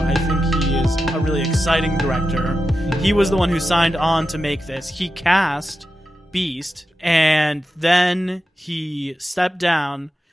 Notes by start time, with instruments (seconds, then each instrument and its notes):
Already playing: sub bass E1, ambient pad E3 E4 D5 G5, synth texture G5
0.16 cross-stick, closed hi-hat
0.30 claves
0.53 closed hi-hat, claves
0.61 closed hi-hat
0.84 sub bass E1, tine electric piano E4, kick
0.98 closed hi-hat
1.08 cross-stick, closed hi-hat
1.21 kick
1.45 closed hi-hat
1.53 sub bass D1, tine electric piano F#3, kick
1.68 claves
1.88 ambient pad D4 C5
2.00 ambient pad E5, cross-stick
2.14 claves
2.37 claves
2.46 claves
2.69 kick
2.92 tine electric piano A4, cross-stick
3.06 kick
3.11 tine electric piano C5
3.25 tine electric piano D5
3.38 sub bass D1, kick
3.52 claves
3.84 tine electric piano F#3, cross-stick
3.98 claves
4.21 claves
4.53 kick
4.77 sub bass D1, cross-stick
4.90 kick
4.99 tine electric piano G4
5.23 sub bass D1, kick
5.37 claves
5.69 ambient pad B4, cross-stick
5.83 claves
6.06 claves
6.15 claves
6.38 kick
6.61 cross-stick
6.75 kick
7.07 sub bass D1, tine electric piano F#3, kick
7.22 claves
7.26 tine electric piano A4
7.54 cross-stick
7.67 claves
7.76 tine electric piano D4
7.91 claves
8.23 kick
8.46 sub bass D1, cross-stick
8.60 kick
8.69 sub bass D1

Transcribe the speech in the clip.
I think he is a really exciting director. He was the one who signed on to make this. He cast Beast, and then he stepped down.